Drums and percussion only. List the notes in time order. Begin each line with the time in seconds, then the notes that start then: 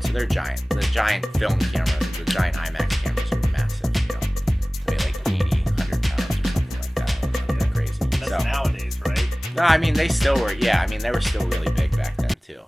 0.05 shaker
0.19 shaker
0.30 kick, shaker
0.45 shaker
0.57 shaker
0.71 cross-stick, shaker
0.82 kick, clap, shaker
0.97 shaker
1.08 shaker
1.23 cross-stick, shaker
1.34 kick, shaker
1.49 mid tom, shaker
1.61 snare, shaker
1.76 shaker
1.86 kick, clap, shaker
2.01 cross-stick, snare, shaker
2.14 shaker
2.28 snare, shaker
2.39 kick, shaker
2.54 shaker
2.66 shaker
2.80 cross-stick, shaker
2.91 kick, clap, shaker
3.06 shaker
3.17 cross-stick, shaker
3.32 cross-stick, shaker
3.43 kick, shaker
3.58 mid tom, shaker
3.69 shaker
3.84 shaker
3.95 kick, clap, shaker
4.10 cross-stick, shaker
4.22 shaker
4.37 shaker
4.48 kick, shaker
4.62 shaker
4.74 shaker
4.88 cross-stick, shaker
5.00 kick, clap, shaker
5.14 shaker
5.26 shaker
5.40 kick, cross-stick, shaker
5.51 kick, shaker
5.66 mid tom, shaker
5.78 snare, shaker
5.93 shaker
6.03 kick, clap, shaker
6.18 cross-stick, snare, shaker
6.31 shaker
6.45 snare, shaker
6.56 kick, shaker
6.71 shaker
6.83 shaker
6.97 cross-stick, shaker
7.08 kick, clap, shaker
7.23 shaker
7.34 cross-stick, shaker
7.49 cross-stick, shaker
7.60 kick, shaker
7.75 mid tom, shaker
7.87 shaker
8.01 shaker
8.12 kick, clap, shaker
8.27 cross-stick, shaker
8.40 shaker
8.54 shaker
8.65 kick, shaker
8.79 shaker
8.91 shaker
9.05 cross-stick, shaker
9.17 kick, clap, shaker
9.31 shaker
9.43 shaker
9.58 cross-stick, shaker
9.69 kick, shaker
9.84 mid tom, shaker
9.95 snare, shaker
10.10 shaker
10.21 kick, clap, shaker
10.36 cross-stick, snare, shaker
10.48 shaker
10.62 snare, shaker
10.73 kick, shaker
10.88 shaker
11.00 shaker
11.14 cross-stick, shaker
11.26 kick, clap, shaker
11.40 shaker
11.52 cross-stick, shaker
11.66 cross-stick, shaker
11.78 kick, shaker
11.92 mid tom, shaker
12.04 shaker
12.19 shaker
12.30 kick, clap, shaker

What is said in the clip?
So they're giant. The giant film camera, the giant IMAX cameras are massive. You know, weigh like 80, 100 pounds or something like that. I don't know. Yeah. They're crazy. and that's so nowadays, right? no, I mean they still were. Yeah, I mean they were still really big back then too.